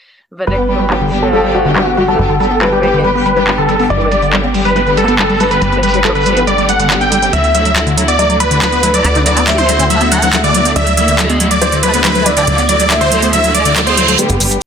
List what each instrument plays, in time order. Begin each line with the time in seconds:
0.47 analog synth bass G1, string section D3 G3 B3 G4, acid bass G3, grand piano B4, supersaw synth B4, closed hi-hat
0.58 acid bass B3
0.69 string section D3 G3 B3 G4, acid bass G3, supersaw synth B4, closed hi-hat
0.79 acid bass G3, closed hi-hat
0.90 string section D3 G3 B3 G4, acid bass G3, clap, closed hi-hat
1.01 acid bass D3
1.12 string section D3 G3 B3 G4, acid bass G3, closed hi-hat
1.22 acid bass B3, supersaw synth A4, closed hi-hat
1.33 string section D3 G3 B3 G4, acid bass G3, grand piano A4, closed hi-hat
1.44 string section D3 G3 B3 G4, acid bass G3, closed hi-hat
1.54 acid bass G3, supersaw synth F#4, closed hi-hat
1.65 acid bass D3, string section D3 G3 B3 G4, closed hi-hat
1.76 string section D3 G3 B3 G4, acid bass G3, supersaw synth F#4, clap, closed hi-hat
1.87 acid bass B3, closed hi-hat
1.97 string section D3 G3 B3 G4, acid bass G3, grand piano F#4, closed hi-hat
2.08 string section D3 G3 B3 G4, acid bass G3, supersaw synth A4, closed hi-hat
2.19 analog synth bass G1, string section D3 G3 B3 G4, acid bass G3, closed hi-hat
2.29 acid bass D3, closed hi-hat
2.40 string section D3 G3 B3 G4, acid bass G3, supersaw synth A4, closed hi-hat
2.51 acid bass B3, closed hi-hat
2.61 string section D3 G3 B3 G4, acid bass G3, grand piano B4, clap, closed hi-hat
2.72 acid bass G3, supersaw synth G4, closed hi-hat
2.83 string section D3 G3 B3 G4, acid bass G3, closed hi-hat
2.94 acid bass D3, closed hi-hat
3.04 string section D3 G3 B3 G4, acid bass G3, supersaw synth B4, closed hi-hat
3.15 string section D3 G3 B3 G4, acid bass B3, closed hi-hat
3.26 acid bass G3, supersaw synth B4, closed hi-hat
3.36 string section D3 G3 B3 G4, acid bass G3, closed hi-hat
3.47 string section D3 G3 B3 G4, acid bass G3, clap, closed hi-hat
3.58 acid bass D3, supersaw synth A4, closed hi-hat
3.69 string section D3 G3 B3 G4, acid bass G3, closed hi-hat
3.79 string section D3 G3 B3 G4, acid bass B3, closed hi-hat
3.90 analog synth bass G1, string section D3 G3 B3 G4, acid bass G3, grand piano D5, supersaw synth D5, closed hi-hat
4.01 acid bass G3, closed hi-hat
4.12 string section D3 G3 B3 G4, acid bass G3, supersaw synth D5, closed hi-hat
4.22 acid bass D3, closed hi-hat
4.33 string section D3 G3 B3 G4, acid bass G3, clap, closed hi-hat
4.44 acid bass B3, closed hi-hat
4.54 string section D3 G3 B3 G4, acid bass G3, closed hi-hat
4.65 acid bass G3, supersaw synth B4, closed hi-hat
4.76 string section D3 G3 B3 G4, acid bass G3, grand piano B4, closed hi-hat
4.86 acid bass D3, string section D3 G3 B3 G4, closed hi-hat
4.97 acid bass G3, supersaw synth A4, closed hi-hat
5.08 string section D3 G3 B3 G4, acid bass B3, closed hi-hat
5.19 string section D3 G3 B3 G4, acid bass G3, supersaw synth A4, clap, closed hi-hat
5.29 acid bass G3, closed hi-hat
5.40 string section D3 G3 B3 G4, acid bass G3, grand piano B4, closed hi-hat
5.51 acid bass D3, string section D3 G3 B3 G4, supersaw synth B4, closed hi-hat
5.62 analog synth bass G1, string section D3 G3 B3 G4, acid bass G3, closed hi-hat
5.72 acid bass B3, closed hi-hat
5.83 string section D3 G3 B3 G4, acid bass G3, supersaw synth B4, closed hi-hat
5.94 acid bass G3, closed hi-hat
6.04 string section D3 G3 B3 G4, acid bass G3, grand piano A4, clap, closed hi-hat
6.15 acid bass D3, supersaw synth B4, closed hi-hat
6.26 string section D3 G3 B3 G4, acid bass G3, closed hi-hat
6.37 acid bass B3, closed hi-hat
6.47 string section D3 G3 B3 G4, acid bass G3, supersaw synth D5, closed hi-hat
6.58 string section D3 G3 B3 G4, acid bass G3, closed hi-hat
6.69 acid bass G3, supersaw synth F#5, closed hi-hat
6.79 acid bass D3, string section D3 G3 B3 G4, closed hi-hat
6.90 string section D3 G3 B3 G4, acid bass G3, clap, closed hi-hat
7.01 acid bass B3, supersaw synth G5, closed hi-hat
7.12 string section D3 G3 B3 G4, acid bass G3, closed hi-hat
7.22 string section D3 G3 B3 G4, acid bass G3, closed hi-hat
7.33 analog synth bass D2, string section D3 A3 E4 F#4, acid bass F#3, grand piano E5, supersaw synth E5, closed hi-hat
7.44 acid bass B3, closed hi-hat
7.54 string section D3 A3 E4 F#4, acid bass F#3, supersaw synth E5, closed hi-hat
7.65 acid bass F#3, closed hi-hat
7.76 string section D3 A3 E4 F#4, acid bass F#3, clap, closed hi-hat
7.86 acid bass D3, closed hi-hat
7.97 string section D3 A3 E4 F#4, acid bass F#3, closed hi-hat
8.08 acid bass B3, supersaw synth D5, closed hi-hat
8.19 string section D3 A3 E4 F#4, acid bass F#3, grand piano D5, closed hi-hat
8.29 string section D3 A3 E4 F#4, acid bass F#3, closed hi-hat
8.40 acid bass F#3, supersaw synth B4, closed hi-hat
8.51 acid bass D3, string section D3 A3 E4 F#4, closed hi-hat
8.61 string section D3 A3 E4 F#4, acid bass F#3, supersaw synth B4, clap, closed hi-hat
8.72 acid bass B3, closed hi-hat
8.83 string section D3 A3 E4 F#4, acid bass F#3, grand piano B4, closed hi-hat
8.94 string section D3 A3 E4 F#4, acid bass F#3, supersaw synth D5, closed hi-hat
9.04 analog synth bass D2, string section D3 A3 E4 F#4, acid bass F#3, closed hi-hat
9.15 acid bass D3, closed hi-hat
9.26 string section D3 A3 E4 F#4, acid bass F#3, supersaw synth D5, closed hi-hat
9.37 acid bass B3, closed hi-hat
9.47 string section D3 A3 E4 F#4, acid bass F#3, grand piano E5, clap, closed hi-hat
9.58 acid bass F#3, supersaw synth C5, closed hi-hat
9.69 string section D3 A3 E4 F#4, acid bass F#3, closed hi-hat
9.79 acid bass D3, closed hi-hat
9.90 string section D3 A3 E4 F#4, acid bass F#3, supersaw synth E5, closed hi-hat
10.01 string section D3 A3 E4 F#4, acid bass B3, closed hi-hat
10.12 acid bass F#3, supersaw synth F#5, closed hi-hat
10.22 string section D3 A3 E4 F#4, acid bass F#3, closed hi-hat
10.33 string section D3 A3 E4 F#4, acid bass F#3, clap, closed hi-hat
10.44 acid bass D3, supersaw synth D5, closed hi-hat
10.54 string section D3 A3 E4 F#4, acid bass F#3, closed hi-hat
10.65 string section D3 A3 E4 F#4, acid bass B3, closed hi-hat
10.76 analog synth bass D2, string section D3 A3 E4 F#4, acid bass F#3, grand piano D5, supersaw synth E5, closed hi-hat
10.87 acid bass F#3, closed hi-hat
10.97 string section D3 A3 E4 F#4, acid bass F#3, supersaw synth E5, closed hi-hat
11.08 acid bass D3, closed hi-hat
11.19 string section D3 A3 E4 F#4, acid bass F#3, clap, closed hi-hat
11.29 acid bass B3, closed hi-hat
11.40 string section D3 A3 E4 F#4, acid bass F#3, closed hi-hat
11.51 acid bass F#3, supersaw synth D5, closed hi-hat
11.61 string section D3 A3 E4 F#4, acid bass F#3, grand piano C5, closed hi-hat
11.72 string section D3 A3 E4 F#4, acid bass D3, closed hi-hat
11.83 acid bass F#3, supersaw synth B4, closed hi-hat
11.94 string section D3 A3 E4 F#4, acid bass B3, closed hi-hat
12.04 string section D3 A3 E4 F#4, acid bass F#3, supersaw synth B4, clap, closed hi-hat
12.15 acid bass F#3, closed hi-hat
12.26 string section D3 A3 E4 F#4, acid bass F#3, grand piano D5, closed hi-hat
12.37 acid bass D3, string section D3 A3 E4 F#4, supersaw synth D5, closed hi-hat
12.47 analog synth bass D2, string section D3 A3 E4 F#4, acid bass F#3, closed hi-hat
12.58 acid bass B3, closed hi-hat
12.69 string section D3 A3 E4 F#4, acid bass F#3, supersaw synth D5, closed hi-hat
12.80 acid bass F#3, closed hi-hat
12.90 string section D3 A3 E4 F#4, acid bass F#3, grand piano E5, clap, closed hi-hat
13.01 acid bass D3, supersaw synth C5, closed hi-hat
13.12 string section D3 A3 E4 F#4, acid bass F#3, closed hi-hat
13.22 acid bass B3, closed hi-hat
13.33 string section D3 A3 E4 F#4, acid bass F#3, supersaw synth E5, closed hi-hat, reverse cymbal
13.44 string section D3 A3 E4 F#4, acid bass F#3, closed hi-hat
13.54 acid bass F#3, supersaw synth D5, closed hi-hat
13.65 acid bass D3, string section D3 A3 E4 F#4, closed hi-hat
13.76 string section D3 A3 E4 F#4, acid bass F#3, clap, closed hi-hat
13.87 acid bass B3, supersaw synth C5, closed hi-hat
13.97 string section D3 A3 E4 F#4, acid bass F#3, closed hi-hat
14.08 string section D3 A3 E4 F#4, acid bass F#3, closed hi-hat
14.18 string section D3 G3 B3 G4, acid bass G3, supersaw synth G4 B4, closed hi-hat, riser, maracas
14.29 analog synth bass G1, acid bass B3, closed hi-hat, maracas
14.40 analog synth bass G1, string section D3 G3 B3 G4, acid bass G3, supersaw synth G4 B4, open hi-hat, maracas
14.51 acid bass G3, closed hi-hat, maracas